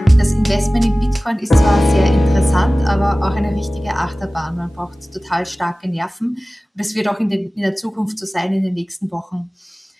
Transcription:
Already playing: upright piano G#4
0.07 upright bass F#1, kick, closed hi-hat, shaker
0.45 closed hi-hat
0.82 shaker
1.15 closed hi-hat
1.50 upright bass C#2, upright piano E3 A#3 C#4, kick, crash
1.55 upright piano D#4 G#4

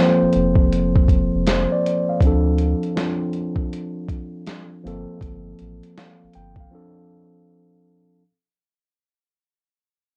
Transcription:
Already playing: tine electric piano F3 A#3 A4
0.00 tine electric piano C4 C5
0.22 sub bass F1
0.33 sub bass F1, closed hi-hat
0.55 kick
0.72 closed hi-hat
0.96 kick
1.08 kick, closed hi-hat
1.35 sub bass F1
1.47 tine electric piano C5, snare, closed hi-hat
1.72 tine electric piano D5
1.86 closed hi-hat
2.09 tine electric piano F5
2.21 sub bass D2, tine electric piano F3 C4, kick, closed hi-hat
2.25 tine electric piano D4 A4
2.58 closed hi-hat
2.83 closed hi-hat
2.96 tine electric piano F3 C4 D4 F4, snare, closed hi-hat
3.33 closed hi-hat
3.56 kick
3.73 closed hi-hat
4.09 kick, closed hi-hat
4.47 snare, closed hi-hat
4.83 sub bass G1, tine electric piano F3 A#3 C4, closed hi-hat
4.88 tine electric piano A4
5.21 sub bass G1, kick, closed hi-hat
5.59 sub bass A1, closed hi-hat
5.83 closed hi-hat
5.98 tine electric piano F5, snare, closed hi-hat
6.23 sub bass G1
6.34 sub bass G1, tine electric piano G5, closed hi-hat
6.56 kick
6.60 tine electric piano F5
6.71 tine electric piano F3 C4 D4
6.75 tine electric piano A4

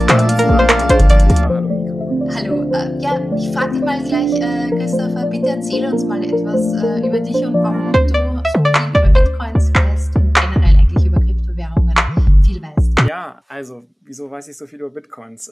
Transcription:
Already playing: harmonium A#2 D5 A5, synth keys F3 A3 A#3 D4
0.09 808-style bass A#2, synth keys A3, synth pluck C5, soft synth lead E5, clap, closed hi-hat
0.19 closed hi-hat
0.29 soft synth lead F5, closed hi-hat
0.39 synth pluck A#4, closed hi-hat
0.49 808-style bass A#1, synth keys A#3
0.59 synth pluck C5
0.69 synth pluck A#4, clap, closed hi-hat
0.79 808-style bass C2, closed hi-hat
0.89 808-style bass A#1, synth keys D4, synth pluck C5, closed hi-hat
1.00 kick, closed hi-hat
1.10 synth keys F3, synth pluck D5, kick, closed hi-hat
1.20 closed hi-hat
1.30 808-style bass D2, closed hi-hat
1.36 closed hi-hat
1.43 closed hi-hat
1.50 harmonium D2 C3 F4, synth keys F3, synth pluck C5
1.57 closed hi-hat
1.63 closed hi-hat
1.70 synth keys A3, synth pluck D5
2.01 synth pluck E5
2.10 synth keys C4
2.21 synth pluck D5
2.50 synth keys D4, synth pluck D5
2.71 synth keys F3, synth pluck C5
3.11 synth keys F3, synth pluck C5
3.31 synth keys A3, synth pluck D5
3.61 synth pluck C5
3.71 synth keys C4
3.82 synth pluck D5
4.12 synth keys D4, synth pluck E5
4.32 synth keys F3, synth pluck D5
4.72 harmonium A#2 F3 D4, synth keys F3, synth pluck A#4
4.92 synth keys A3, synth pluck C5
5.22 synth pluck D5
5.32 synth keys A#3
5.43 synth pluck C5
5.73 synth keys D4, synth pluck C5
5.93 synth keys F3, synth pluck A#4
6.33 synth keys F3, synth pluck A#4
6.54 synth keys A3, synth pluck C5
6.83 synth pluck A#4
6.94 synth keys A#3
7.03 synth pluck C5
7.13 synth pluck A#4
7.34 synth keys D4, synth pluck C5
7.54 synth keys F3, synth pluck D5
7.94 808-style bass D2, synth pluck C5
8.14 synth pluck D5
8.45 synth pluck E5
8.54 808-style bass D3
8.65 synth pluck D5
8.75 clap
8.95 808-style bass D2, synth pluck D5
9.05 kick
9.15 synth pluck C5
9.55 808-style bass D2
9.75 808-style bass D2, clap
10.16 808-style bass D2
10.36 clap
10.56 808-style bass D2
10.66 kick
10.76 808-style bass E2
10.96 808-style bass D2
11.16 808-style bass A#1
11.77 808-style bass A#1
11.97 clap
12.07 808-style bass F3
12.17 808-style bass A#1
12.27 kick
12.77 808-style bass A#1
12.97 808-style bass A#2, clap

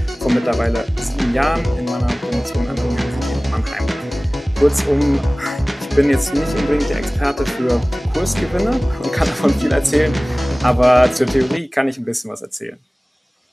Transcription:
Already playing: analog synth pad C#3 F#3 B3 E4
0.08 tonewheel organ F#4, tambourine
0.21 detuned saw bass F#1, tine electric piano E4 F#4 C#5, tambourine
0.30 tonewheel organ A#3, snare, clap, ride, tambourine
0.43 tonewheel organ E3
0.53 detuned saw bass C#2, tine electric piano E4 F#4 B4, ride, tambourine
0.66 kick, tambourine
0.75 tonewheel organ F#3, tine electric piano E4 F#4 B4, ride, tambourine
0.88 kick
0.97 detuned saw bass F#1, tonewheel organ F#4, ride, tambourine
1.10 tambourine
1.20 snare, clap, ride, tambourine
1.33 detuned saw bass F#1, marimba B4
1.42 tine electric piano E4 F#4 B4, marimba B4, ride, tambourine
1.55 tonewheel organ E3, snare, tambourine
1.65 detuned saw bass F#1, tine electric piano E4 F#4 B4, kick, ride, tambourine
1.87 tine electric piano E4 F#4 C#5, ride, tambourine
2.00 detuned saw bass F#1, kick, tambourine
2.10 snare, clap, ride, tambourine
2.22 tine electric piano E4 F#4 B4, marimba B4, snare
2.32 detuned saw bass C#2, tonewheel organ C#4, marimba B4, ride, tambourine
2.45 tonewheel organ E4, tambourine
2.54 tonewheel organ C#3, analog synth pad C#3 G#3 B3 E4, tine electric piano C#4 E4 B4, kick, ride, tambourine
2.68 tonewheel organ C#3
2.77 detuned saw bass C#2, tonewheel organ B2, ride, tambourine
2.90 tambourine
2.99 snare, clap, ride, tambourine
3.12 detuned saw bass C#2
3.21 tonewheel organ E3, tine electric piano C#4 E4 B4, open hi-hat, tambourine
3.34 tonewheel organ C#3, snare, tambourine
3.44 detuned saw bass C#2, tonewheel organ C#3, ride, tambourine
3.57 kick
3.66 tonewheel organ C#4, ride, tambourine
3.79 detuned saw bass C#2, tine electric piano C#4 E4 C#5, tambourine
3.89 tonewheel organ E3, snare, clap, ride, tambourine
4.02 tonewheel organ B2
4.11 detuned saw bass G#1, tine electric piano C#4 E4 B4, ride, tambourine
4.24 kick, tambourine
4.33 tonewheel organ C#3, tine electric piano C#4 E4 B4, ride, tambourine
4.47 kick
4.56 detuned saw bass C#2, tonewheel organ C#4, ride, tambourine
4.69 tambourine
4.79 snare, clap, ride
4.91 detuned saw bass C#2
5.01 tine electric piano C#4 E4 B4, ride, tambourine
5.14 tonewheel organ B2, snare, tambourine
5.23 detuned saw bass C#2, tine electric piano C#4 E4 B4, kick, ride, tambourine
5.46 tine electric piano C#4 E4 C#5, ride, tambourine
5.59 detuned saw bass C#2, kick, tambourine
5.68 snare, clap, ride, tambourine
5.81 tine electric piano C#4 E4 B4, snare
5.91 detuned saw bass C#2, tonewheel organ G#3, ride, tambourine
6.03 tonewheel organ B3, tambourine
6.13 analog synth pad F#3, tonewheel organ F#3, tine electric piano E4 F#4 B4, kick, ride, tambourine
6.26 tonewheel organ F#3
6.35 detuned saw bass F#1, tonewheel organ E3, ride, tambourine
6.48 tambourine, high conga
6.58 snare, clap, ride
6.71 detuned saw bass F#1
6.80 tonewheel organ A#3, tine electric piano E4 F#4 B4, open hi-hat, tambourine
6.93 tonewheel organ F#3, snare, tambourine, high conga
7.02 detuned saw bass F#1, tonewheel organ F#3, ride, tambourine
7.16 kick
7.24 tonewheel organ F#4, tambourine
7.37 detuned saw bass F#1, tine electric piano E4 F#4 C#5, tambourine
7.47 tonewheel organ A#3, snare, clap, ride, tambourine
7.60 tonewheel organ E3
7.69 detuned saw bass C#2, tine electric piano E4 F#4 B4, ride, tambourine
7.82 kick, tambourine, low conga
7.92 tonewheel organ F#3, tine electric piano E4 F#4 B4, ride, tambourine
8.05 kick
8.14 detuned saw bass F#1, tonewheel organ F#4, ride, tambourine
8.27 tambourine, high conga
8.36 snare, clap, ride, tambourine
8.50 detuned saw bass F#1, marimba B4
8.59 tine electric piano E4 F#4 B4, marimba B4, ride, tambourine
8.71 tonewheel organ E3, snare, tambourine, high conga
8.81 detuned saw bass F#1, tine electric piano E4 F#4 B4, kick, ride, tambourine
9.04 tine electric piano E4 F#4 C#5, marimba B4, ride, tambourine
9.17 detuned saw bass F#1, kick, tambourine
9.26 snare, clap, ride, tambourine
9.39 tine electric piano E4 F#4 B4, snare
9.48 detuned saw bass C#2, tonewheel organ C#4, ride, tambourine
9.61 tonewheel organ E4, tambourine, low conga
9.70 tonewheel organ C#3, analog synth pad G#3, tine electric piano C#4 E4 B4, kick, ride, tambourine
9.83 tonewheel organ C#3
9.93 detuned saw bass C#2, tonewheel organ B2, ride, tambourine
10.06 tambourine, high conga
10.15 snare, clap, ride, tambourine
10.29 detuned saw bass C#2
10.38 tonewheel organ E3, tine electric piano C#4 E4 B4, open hi-hat, tambourine
10.51 tonewheel organ C#3, snare, tambourine, high conga
10.60 detuned saw bass C#2, tonewheel organ C#3, ride, tambourine
10.73 kick
10.83 tonewheel organ C#4, ride, tambourine
10.95 detuned saw bass C#2, tine electric piano C#4 E4 C#5, tambourine
11.05 tonewheel organ E3, snare, clap, ride
11.19 tonewheel organ B2
11.27 detuned saw bass G#1, tine electric piano C#4 E4 B4, snare, ride, tambourine
11.40 snare, ride, tambourine, low conga
11.50 tonewheel organ C#3, tine electric piano C#4 E4 B4, snare, ride, tambourine

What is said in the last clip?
vor mittlerweile sieben Jahren in meiner Promotion an der Universität Mannheim. Kurzum, ich bin jetzt nicht unbedingt der Experte für Kursgewinne und kann davon viel erzählen, aber zur Theorie kann ich ein bisschen was erzählen.